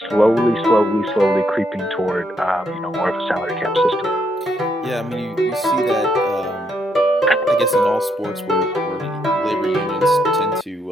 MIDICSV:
0, 0, Header, 1, 2, 480
1, 0, Start_track
1, 0, Key_signature, 1, "minor"
1, 0, Tempo, 552995
1, 1049, Time_signature, 3, 2, 24, 8
1, 1049, Tempo, 580833
1, 2489, Tempo, 547445
1, 3449, Tempo, 525855
1, 6809, Tempo, 507614
1, 9533, End_track
2, 0, Start_track
2, 0, Title_t, "Lute"
2, 0, Program_c, 0, 24
2, 0, Note_on_c, 0, 61, 84
2, 88, Note_on_c, 0, 55, 73
2, 297, Note_off_c, 0, 61, 0
2, 310, Note_off_c, 0, 55, 0
2, 320, Note_on_c, 0, 52, 65
2, 321, Note_on_c, 0, 67, 76
2, 545, Note_off_c, 0, 52, 0
2, 547, Note_off_c, 0, 67, 0
2, 557, Note_on_c, 0, 64, 77
2, 561, Note_on_c, 0, 54, 63
2, 907, Note_off_c, 0, 64, 0
2, 913, Note_off_c, 0, 54, 0
2, 930, Note_on_c, 0, 61, 69
2, 1040, Note_on_c, 0, 62, 67
2, 1043, Note_off_c, 0, 61, 0
2, 1047, Note_on_c, 0, 59, 61
2, 1398, Note_off_c, 0, 59, 0
2, 1529, Note_on_c, 0, 57, 59
2, 1758, Note_off_c, 0, 57, 0
2, 1770, Note_on_c, 0, 55, 57
2, 1996, Note_off_c, 0, 55, 0
2, 2011, Note_on_c, 0, 54, 59
2, 2213, Note_off_c, 0, 62, 0
2, 2239, Note_off_c, 0, 54, 0
2, 2247, Note_on_c, 0, 52, 55
2, 2474, Note_off_c, 0, 52, 0
2, 2479, Note_on_c, 0, 64, 63
2, 2489, Note_on_c, 0, 55, 58
2, 2833, Note_off_c, 0, 64, 0
2, 2838, Note_off_c, 0, 55, 0
2, 2849, Note_on_c, 0, 66, 58
2, 2962, Note_on_c, 0, 52, 58
2, 2965, Note_on_c, 0, 67, 72
2, 2972, Note_off_c, 0, 66, 0
2, 3089, Note_off_c, 0, 67, 0
2, 3098, Note_on_c, 0, 69, 60
2, 3191, Note_off_c, 0, 69, 0
2, 3195, Note_on_c, 0, 71, 74
2, 3308, Note_off_c, 0, 52, 0
2, 3322, Note_off_c, 0, 71, 0
2, 3339, Note_on_c, 0, 67, 68
2, 3442, Note_off_c, 0, 67, 0
2, 3443, Note_on_c, 0, 54, 59
2, 3445, Note_on_c, 0, 69, 75
2, 3796, Note_off_c, 0, 54, 0
2, 3796, Note_off_c, 0, 69, 0
2, 3828, Note_on_c, 0, 66, 67
2, 3942, Note_off_c, 0, 66, 0
2, 3944, Note_on_c, 0, 52, 59
2, 3950, Note_on_c, 0, 67, 70
2, 4168, Note_off_c, 0, 52, 0
2, 4172, Note_on_c, 0, 50, 50
2, 4400, Note_off_c, 0, 50, 0
2, 4423, Note_on_c, 0, 52, 60
2, 4630, Note_off_c, 0, 67, 0
2, 4661, Note_on_c, 0, 66, 68
2, 4761, Note_off_c, 0, 52, 0
2, 4775, Note_off_c, 0, 66, 0
2, 4795, Note_on_c, 0, 62, 65
2, 4898, Note_off_c, 0, 62, 0
2, 4902, Note_on_c, 0, 64, 77
2, 4904, Note_on_c, 0, 55, 54
2, 5013, Note_off_c, 0, 64, 0
2, 5028, Note_on_c, 0, 66, 72
2, 5135, Note_off_c, 0, 66, 0
2, 5136, Note_on_c, 0, 67, 71
2, 5240, Note_off_c, 0, 55, 0
2, 5249, Note_off_c, 0, 67, 0
2, 5271, Note_on_c, 0, 69, 72
2, 5371, Note_on_c, 0, 67, 77
2, 5376, Note_off_c, 0, 69, 0
2, 5379, Note_on_c, 0, 59, 57
2, 5602, Note_off_c, 0, 59, 0
2, 5625, Note_on_c, 0, 57, 54
2, 5849, Note_off_c, 0, 57, 0
2, 5864, Note_on_c, 0, 55, 63
2, 6069, Note_off_c, 0, 67, 0
2, 6089, Note_off_c, 0, 55, 0
2, 6100, Note_on_c, 0, 59, 57
2, 6103, Note_on_c, 0, 74, 75
2, 6326, Note_off_c, 0, 59, 0
2, 6329, Note_off_c, 0, 74, 0
2, 6346, Note_on_c, 0, 72, 74
2, 6358, Note_on_c, 0, 57, 59
2, 6569, Note_off_c, 0, 72, 0
2, 6576, Note_on_c, 0, 74, 83
2, 6690, Note_off_c, 0, 57, 0
2, 6692, Note_off_c, 0, 74, 0
2, 6697, Note_on_c, 0, 72, 75
2, 6805, Note_off_c, 0, 72, 0
2, 6809, Note_on_c, 0, 71, 83
2, 6815, Note_on_c, 0, 55, 60
2, 7160, Note_off_c, 0, 55, 0
2, 7296, Note_on_c, 0, 54, 67
2, 7502, Note_off_c, 0, 71, 0
2, 7535, Note_on_c, 0, 69, 76
2, 7639, Note_off_c, 0, 54, 0
2, 7650, Note_on_c, 0, 66, 78
2, 7652, Note_off_c, 0, 69, 0
2, 7770, Note_off_c, 0, 66, 0
2, 7774, Note_on_c, 0, 52, 60
2, 7777, Note_on_c, 0, 67, 74
2, 8001, Note_off_c, 0, 52, 0
2, 8011, Note_on_c, 0, 50, 62
2, 8237, Note_off_c, 0, 67, 0
2, 8240, Note_off_c, 0, 50, 0
2, 8243, Note_on_c, 0, 55, 63
2, 8244, Note_on_c, 0, 64, 78
2, 8479, Note_off_c, 0, 55, 0
2, 8488, Note_on_c, 0, 54, 62
2, 8596, Note_off_c, 0, 64, 0
2, 8616, Note_on_c, 0, 66, 70
2, 8717, Note_on_c, 0, 52, 64
2, 8717, Note_on_c, 0, 67, 89
2, 8720, Note_off_c, 0, 54, 0
2, 8735, Note_off_c, 0, 66, 0
2, 8845, Note_off_c, 0, 67, 0
2, 8853, Note_on_c, 0, 69, 71
2, 8951, Note_off_c, 0, 52, 0
2, 8965, Note_off_c, 0, 69, 0
2, 8969, Note_on_c, 0, 71, 86
2, 8975, Note_on_c, 0, 50, 60
2, 9192, Note_off_c, 0, 71, 0
2, 9193, Note_off_c, 0, 50, 0
2, 9195, Note_on_c, 0, 69, 83
2, 9197, Note_on_c, 0, 52, 64
2, 9430, Note_off_c, 0, 52, 0
2, 9449, Note_on_c, 0, 54, 65
2, 9533, Note_off_c, 0, 54, 0
2, 9533, Note_off_c, 0, 69, 0
2, 9533, End_track
0, 0, End_of_file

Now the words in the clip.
slowly, slowly, slowly creeping toward, uh, you know, more of a salary cap system. Yeah, I mean, you, you see that, um, I guess, in all sports where, where labor unions tend to